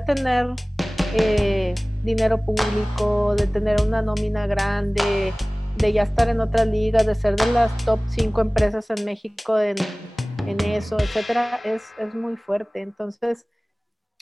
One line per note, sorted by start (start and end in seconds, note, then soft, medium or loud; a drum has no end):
0.00 0.95 F#1 medium
0.17 closed hi-hat medium
0.58 closed hi-hat soft
0.79 snare medium
0.98 1.35 F#1 medium
0.98 snare medium
0.98 closed hi-hat medium
1.19 snare medium
1.38 2.55 G#1 loud
1.38 kick loud
1.38 closed hi-hat medium
1.77 closed hi-hat medium
2.18 closed hi-hat medium
2.57 3.35 A#1 medium
2.57 clap loud
2.57 closed hi-hat medium
2.98 closed hi-hat medium
3.38 3.79 F#1 loud
3.38 kick medium
3.38 closed hi-hat medium
3.78 5.35 G#1 loud
3.78 kick loud
3.78 closed hi-hat medium
4.17 closed hi-hat medium
4.59 closed hi-hat medium
4.98 clap loud
4.98 closed hi-hat medium
5.39 5.75 G1 medium
5.39 closed hi-hat medium
5.80 6.16 G1 loud
5.80 kick loud
5.80 closed hi-hat medium
6.19 7.35 G#1 loud
6.19 kick loud
6.19 closed hi-hat medium
6.58 closed hi-hat medium
6.99 closed hi-hat medium
7.38 8.16 A#1 medium
7.38 clap loud
7.38 closed hi-hat medium
7.79 closed hi-hat medium
8.19 8.56 G1 loud
8.19 kick loud
8.19 closed hi-hat medium
8.58 kick loud
8.58 closed hi-hat medium
8.97 closed hi-hat medium
9.39 closed hi-hat medium
9.77 snare medium
9.77 closed hi-hat medium
10.19 closed hi-hat medium
10.19 high tom medium
10.39 mid tom medium
10.59 closed hi-hat medium
10.59 mid tom loud
10.99 kick loud
10.99 crash medium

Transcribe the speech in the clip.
tener eh, dinero público, de tener una nómina grande, de ya estar en otras ligas, de ser de las top cinco empresas en México en, eso, etcétera, es, muy fuerte. Entonces,